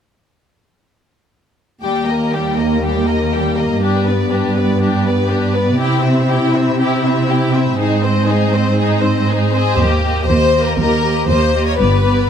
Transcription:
1.82 3.78 D#2 soft
1.82 2.05 G3 soft
1.82 3.78 A#3 soft
1.82 5.76 G4 soft
1.82 2.05 G4 soft
1.82 2.05 G5 soft
2.06 2.31 A#3 soft
2.06 2.32 A#4 soft
2.06 2.33 D#5 soft
2.31 2.57 G3 soft
2.31 2.58 G4 soft
2.31 2.57 G5 soft
2.57 2.82 A#3 soft
2.57 2.83 A#4 soft
2.57 2.83 D#5 soft
2.82 3.05 G3 soft
2.82 3.06 G4 soft
2.82 3.06 G5 soft
3.06 3.32 A#3 soft
3.06 3.33 A#4 soft
3.06 3.32 D#5 soft
3.32 3.57 G3 soft
3.32 3.58 G4 soft
3.32 3.58 G5 soft
3.56 3.82 A#3 soft
3.56 3.82 A#4 soft
3.56 3.82 D#5 soft
3.82 5.80 G2 soft
3.82 5.75 B3 soft
3.82 4.05 D4 soft
3.82 4.05 G4 soft
3.82 4.06 B4 soft
4.06 4.32 B3 soft
4.06 4.31 B4 soft
4.06 4.33 D5 soft
4.30 4.56 D4 soft
4.30 4.56 G4 soft
4.30 4.56 B4 soft
4.55 4.81 B3 soft
4.55 4.81 B4 soft
4.55 4.82 D5 soft
4.81 5.04 D4 soft
4.81 5.04 G4 soft
4.81 5.05 B4 soft
5.05 5.30 B3 soft
5.05 5.30 B4 soft
5.05 5.31 D5 soft
5.27 5.54 D4 soft
5.27 5.54 G4 soft
5.27 5.55 B4 soft
5.54 5.79 B3 soft
5.54 5.79 B4 soft
5.54 5.79 D5 soft
5.78 7.74 C3 soft
5.78 9.54 C4 soft
5.78 6.02 E4 soft
5.78 7.74 E4 soft
5.78 6.02 G4 soft
5.78 6.03 G5 soft
6.04 6.29 C4 soft
6.04 6.28 E4 soft
6.04 6.29 E5 soft
6.28 6.54 E4 soft
6.28 6.54 G4 soft
6.28 6.53 G5 soft
6.53 6.79 C4 soft
6.53 6.78 E4 soft
6.53 6.79 E5 soft
6.78 7.02 E4 soft
6.78 7.01 G4 soft
6.78 7.02 G5 soft
7.04 7.29 C4 soft
7.04 7.29 E4 soft
7.04 7.28 E5 soft
7.27 7.53 E4 soft
7.27 7.53 G4 soft
7.27 7.54 G5 soft
7.52 7.77 C4 soft
7.52 7.78 E4 soft
7.52 7.79 E5 soft
7.77 9.55 G#2 soft
7.77 8.00 D#4 soft
7.77 8.01 G#4 soft
7.77 8.01 C5 soft
7.81 9.55 D#4 soft
8.03 8.28 C4 soft
8.03 8.28 C5 soft
8.03 8.29 D#5 soft
8.27 8.52 D#4 soft
8.27 8.52 G#4 soft
8.27 8.53 C5 soft
8.52 8.78 C4 soft
8.52 8.77 C5 soft
8.52 8.79 D#5 soft
8.77 9.01 D#4 soft
8.77 9.00 G#4 soft
8.77 9.02 C5 soft
9.02 9.28 C4 soft
9.02 9.28 C5 soft
9.02 9.28 D#5 soft
9.28 9.54 D#4 soft
9.28 9.52 G#4 soft
9.28 9.55 C5 soft
9.53 9.79 C4 soft
9.53 9.77 G#4 soft
9.53 9.79 C5 soft
9.53 9.78 D#5 soft
9.78 10.21 D#2 soft
9.78 10.22 D#2 soft
9.78 10.03 A#3 soft
9.78 10.29 G4 soft
9.78 10.04 G4 soft
9.78 10.03 D#5 soft
10.04 10.27 A#3 soft
10.04 10.27 G4 soft
10.04 10.29 D#5 soft
10.28 10.71 D#2 soft
10.28 10.72 D#2 soft
10.28 10.53 A#3 soft
10.28 10.53 G4 soft
10.28 10.66 C5 medium
10.28 10.52 D#5 soft
10.53 10.78 A#3 soft
10.53 10.78 G4 soft
10.53 10.78 D#5 soft
10.66 10.78 A#4 soft
10.79 11.21 D#2 soft
10.79 11.03 A#3 soft
10.79 11.03 G4 soft
10.79 11.28 A#4 soft
10.79 11.03 D#5 soft
11.04 11.28 A#3 soft
11.04 11.29 G4 soft
11.04 11.28 D#5 soft
11.28 11.70 D#2 soft
11.28 11.71 D#2 soft
11.28 11.53 A#3 soft
11.28 11.53 G4 soft
11.28 11.65 C5 soft
11.28 11.52 D#5 soft
11.53 11.78 A#3 soft
11.53 11.77 G4 soft
11.53 11.78 D#5 soft
11.67 11.79 C#5 soft
11.78 12.21 G1 soft
11.78 12.21 G2 soft
11.78 12.02 B3 soft
11.78 12.03 G4 soft
11.78 12.27 B4 medium
11.78 12.03 D5 soft
12.03 12.27 B3 soft
12.03 12.28 G4 soft
12.03 12.28 D5 soft

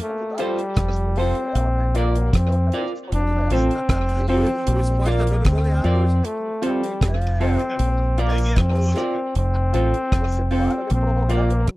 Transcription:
0.02 0.42 A3 medium
0.38 1.20 G3 medium
0.38 0.56 F4 loud
0.38 0.58 F4 loud
0.38 0.56 A4 medium
0.38 0.59 A4 loud
0.38 0.57 C5 loud
0.38 0.59 C5 loud
0.38 closed hi-hat medium
0.59 closed hi-hat medium
0.77 1.32 F1 medium
0.77 kick loud
0.77 cross-stick loud
0.77 closed hi-hat loud
0.96 closed hi-hat medium
1.16 1.99 C4 loud
1.16 1.34 F4 loud
1.16 1.36 F4 medium
1.16 1.35 A4 medium
1.16 1.37 A4 medium
1.16 1.35 C5 loud
1.16 1.37 C5 medium
1.16 open hi-hat medium
1.35 closed hi-hat medium
1.55 2.29 A#1 loud
1.55 closed hi-hat medium
1.94 2.37 A#3 medium
1.94 2.12 F4 medium
1.94 2.14 F4 medium
1.94 2.13 A#4 medium
1.94 2.15 A#4 medium
1.94 2.13 D5 loud
1.94 2.15 D5 loud
1.94 closed hi-hat medium
2.15 closed hi-hat medium
2.33 2.70 F2 loud
2.33 2.85 C4 loud
2.33 kick loud
2.33 cross-stick loud
2.33 closed hi-hat loud
2.52 closed hi-hat soft
2.72 2.90 F4 medium
2.72 2.92 F4 medium
2.72 2.92 A#4 medium
2.72 2.91 A#4 medium
2.72 2.92 D5 loud
2.72 2.91 D5 medium
2.72 closed hi-hat medium
2.93 muted clean electric guitar stroke soft
3.12 3.48 F1 medium
3.12 3.55 D4 loud
3.12 closed hi-hat medium
3.50 3.68 A1 medium
3.50 3.70 C4 medium
3.50 4.29 C4 loud
3.50 3.68 F4 medium
3.50 3.70 F4 medium
3.50 3.69 A4 medium
3.50 3.71 A4 medium
3.50 3.69 C5 loud
3.50 closed hi-hat medium
3.71 closed hi-hat medium
3.89 4.44 F1 medium
3.89 kick medium
3.89 cross-stick loud
3.89 closed hi-hat loud
4.09 closed hi-hat medium
4.28 4.48 C4 medium
4.28 5.10 C4 loud
4.28 4.46 F4 loud
4.28 4.48 F4 medium
4.28 4.46 A4 medium
4.28 4.48 A4 loud
4.28 4.47 C5 loud
4.28 open hi-hat medium
4.47 closed hi-hat medium
4.67 5.41 A#1 loud
4.67 closed hi-hat loud
5.06 5.49 A#3 medium
5.06 5.24 F4 medium
5.06 5.26 F4 medium
5.06 5.24 A#4 medium
5.06 5.26 A#4 medium
5.06 5.25 D5 loud
5.06 5.26 D5 loud
5.06 closed hi-hat medium
5.27 closed hi-hat medium
5.45 5.81 D2 loud
5.45 6.27 C4 loud
5.45 kick loud
5.45 cross-stick loud
5.45 closed hi-hat loud
5.64 closed hi-hat soft
5.84 6.20 F2 medium
5.84 6.02 F4 medium
5.84 6.03 F4 medium
5.84 6.04 A#4 medium
5.84 6.02 A#4 medium
5.84 6.03 D5 loud
5.84 closed hi-hat medium
6.25 6.63 A3 medium
6.25 closed hi-hat medium
6.62 6.81 C4 medium
6.62 6.80 F4 loud
6.62 6.82 F4 medium
6.62 6.80 A4 medium
6.62 6.82 A4 medium
6.62 6.80 C5 loud
6.62 closed hi-hat medium
6.67 7.12 G3 loud
6.83 closed hi-hat medium
7.01 7.56 F1 medium
7.01 kick medium
7.01 cross-stick loud
7.01 closed hi-hat loud
7.22 closed hi-hat medium
7.40 7.59 C4 medium
7.40 8.23 C4 loud
7.40 7.58 F4 medium
7.40 7.60 F4 medium
7.40 7.58 A4 medium
7.40 7.60 A4 loud
7.40 7.59 C5 loud
7.40 open hi-hat medium
7.59 closed hi-hat medium
7.79 8.53 A#1 loud
7.79 closed hi-hat medium
8.18 8.62 A#3 medium
8.18 8.36 F4 loud
8.18 8.37 F4 medium
8.18 8.36 A#4 medium
8.18 8.38 A#4 medium
8.18 8.36 D5 loud
8.18 8.38 D5 medium
8.18 closed hi-hat medium
8.38 closed hi-hat medium
8.56 8.93 F2 loud
8.56 9.36 C4 medium
8.56 kick medium
8.56 cross-stick loud
8.56 closed hi-hat medium
8.76 closed hi-hat soft
8.96 9.14 F4 medium
8.96 9.15 F4 medium
8.96 9.14 A#4 medium
8.96 9.16 A#4 medium
8.96 9.14 D5 medium
8.96 9.15 D5 medium
8.96 closed hi-hat medium
9.16 muted clean electric guitar stroke soft
9.35 9.71 F1 loud
9.35 10.49 C4 loud
9.35 closed hi-hat medium
9.73 9.92 A1 medium
9.73 9.93 C4 medium
9.73 9.91 F4 medium
9.73 9.94 F4 loud
9.73 9.92 A4 medium
9.73 9.94 A4 medium
9.73 9.92 C5 loud
9.73 closed hi-hat medium
9.94 closed hi-hat soft
10.12 10.67 F1 medium
10.12 kick loud
10.12 cross-stick loud
10.12 closed hi-hat medium
10.32 closed hi-hat medium
10.51 10.71 C4 medium
10.51 10.69 F4 medium
10.51 10.71 F4 medium
10.51 10.70 A4 medium
10.51 10.71 A4 medium
10.51 10.70 C5 loud
10.51 open hi-hat medium
10.55 10.90 C4 loud
10.70 closed hi-hat medium
10.90 11.65 A#1 loud
10.90 closed hi-hat loud
10.94 11.35 C4 loud
11.29 11.47 F4 medium
11.29 11.49 F4 medium
11.29 11.47 A#4 medium
11.29 11.49 A#4 medium
11.29 11.48 D5 loud
11.29 11.49 D5 medium
11.29 closed hi-hat medium
11.33 11.70 A#3 medium
11.50 closed hi-hat medium
11.67 kick medium
11.67 closed hi-hat loud

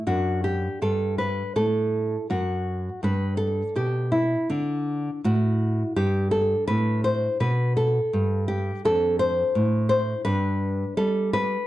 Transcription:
0.07 0.67 F#2 medium
0.07 3.00 D4 soft
0.07 0.43 F#4 medium
0.44 0.80 G4 medium
0.82 1.42 G2 medium
0.82 1.18 A4 medium
1.18 1.55 B4 medium
1.56 2.15 A2 medium
1.56 2.27 A4 medium
2.30 2.88 F#2 medium
2.30 3.00 F#4 medium
3.03 3.61 G2 medium
3.03 4.45 D4 soft
3.03 3.37 B4 medium
3.37 3.73 A4 medium
3.76 4.35 B2 medium
3.76 4.11 G4 medium
4.12 4.47 E4 medium
4.50 5.09 D3 medium
4.50 5.21 D4 medium
5.24 5.82 A2 medium
5.24 5.94 F#4 medium
5.96 6.54 G2 medium
5.96 8.80 D4 soft
5.96 6.30 G4 medium
6.31 6.66 A4 medium
6.67 7.26 A2 medium
6.67 7.03 B4 medium
7.04 7.39 C5 medium
7.40 7.98 B2 medium
7.40 7.75 B4 medium
7.77 8.46 A4 medium
8.13 8.70 G2 medium
8.48 8.82 G4 medium
8.85 9.42 F2 medium
8.85 10.24 D4 soft
8.85 9.19 A4 medium
9.19 9.88 C5 medium
9.55 10.13 A2 medium
9.89 10.24 C5 medium
10.25 10.83 G2 medium
10.25 11.66 D4 soft
10.25 10.95 B4 medium
10.97 11.56 G3 medium
10.97 11.32 A4 medium
11.33 11.66 B4 medium

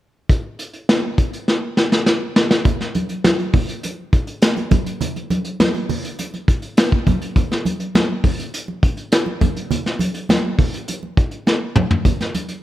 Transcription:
0.29 kick medium
0.29 closed hi-hat medium
0.59 closed hi-hat medium
0.73 closed hi-hat soft
0.89 snare loud
1.18 kick medium
1.18 closed hi-hat medium
1.33 closed hi-hat soft
1.48 snare soft
1.77 snare medium
1.92 snare medium
2.06 snare medium
2.36 snare medium
2.51 snare medium
2.65 kick loud
2.65 closed hi-hat medium
2.65 low conga medium
2.80 snare soft
2.80 closed hi-hat soft
2.95 closed hi-hat medium
2.95 high conga medium
3.09 closed hi-hat medium
3.24 snare loud
3.24 closed hi-hat medium
3.24 muted conga soft
3.24 high conga medium
3.39 closed hi-hat soft
3.53 kick loud
3.53 open hi-hat medium
3.53 low conga medium
3.69 closed hi-hat soft
3.83 closed hi-hat loud
3.83 muted conga soft
4.13 kick medium
4.13 closed hi-hat medium
4.27 closed hi-hat medium
4.42 snare loud
4.42 closed hi-hat medium
4.57 closed hi-hat soft
4.57 muted conga soft
4.71 kick medium
4.71 closed hi-hat medium
4.71 high conga medium
4.71 low conga medium
4.86 closed hi-hat medium
5.01 closed hi-hat medium
5.01 low conga medium
5.16 closed hi-hat soft
5.16 muted conga soft
5.30 closed hi-hat medium
5.30 high conga medium
5.44 closed hi-hat medium
5.60 snare loud
5.60 closed hi-hat medium
5.60 muted conga soft
5.60 high conga medium
5.74 closed hi-hat soft
5.74 muted conga soft
5.89 open hi-hat medium
5.89 low conga medium
6.04 closed hi-hat soft
6.19 closed hi-hat medium
6.19 muted conga soft
6.34 closed hi-hat soft
6.34 muted conga soft
6.48 kick medium
6.48 closed hi-hat medium
6.62 closed hi-hat medium
6.77 snare loud
6.77 closed hi-hat medium
6.77 muted conga soft
6.92 kick medium
6.92 closed hi-hat soft
7.06 kick medium
7.06 closed hi-hat medium
7.06 high conga medium
7.06 low conga medium
7.22 closed hi-hat medium
7.36 kick loud
7.36 closed hi-hat medium
7.36 low conga medium
7.52 snare soft
7.52 muted conga soft
7.65 closed hi-hat medium
7.65 high conga medium
7.80 closed hi-hat soft
7.95 snare loud
7.95 closed hi-hat medium
7.95 high conga medium
8.24 kick medium
8.24 open hi-hat medium
8.24 low conga medium
8.39 closed hi-hat medium
8.54 closed hi-hat medium
8.68 muted conga soft
8.83 kick medium
8.83 closed hi-hat medium
8.97 closed hi-hat soft
9.12 snare loud
9.12 closed hi-hat loud
9.26 muted conga soft
9.41 kick medium
9.41 closed hi-hat medium
9.41 high conga medium
9.41 low conga medium
9.56 closed hi-hat medium
9.71 closed hi-hat medium
9.71 low conga medium
9.86 snare soft
9.86 closed hi-hat soft
9.99 closed hi-hat medium
9.99 high conga medium
10.14 closed hi-hat soft
10.29 snare loud
10.29 closed hi-hat medium
10.29 muted conga soft
10.29 high conga medium
10.59 kick medium
10.59 open hi-hat medium
10.59 low conga medium
10.74 closed hi-hat soft
10.88 closed hi-hat loud
10.88 muted conga soft
11.03 muted conga soft
11.17 kick medium
11.17 closed hi-hat medium
11.31 closed hi-hat soft
11.47 snare medium
11.47 muted conga soft
11.76 mid tom medium
11.76 high conga medium
11.76 low conga medium
11.91 floor tom medium
12.05 kick medium
12.05 closed hi-hat medium
12.05 muted conga soft
12.05 low conga medium
12.20 snare soft
12.20 closed hi-hat soft
12.20 muted conga soft
12.34 closed hi-hat medium
12.34 high conga medium
12.49 closed hi-hat soft

